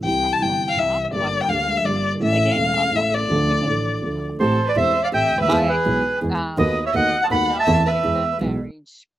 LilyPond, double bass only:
\new Staff \with { instrumentName = "Double bass" } { \clef bass \time 3/4 \key d \minor \tempo 4 = 165 c,4 g,,4 c,4 | g,,4 d,4 g,,4 | a,,4 e,,4 a,,4 | d,4 a,,4 d,4 |
\key a \minor a,,8 r8 e,,8 r8 a,,8 d,8 | e,8 r8 b,,8 r8 e,8 r8 | dis,8 r8 dis,8 r8 dis,8 r8 | e,8 r8 e,8 r8 b,,8 r8 | }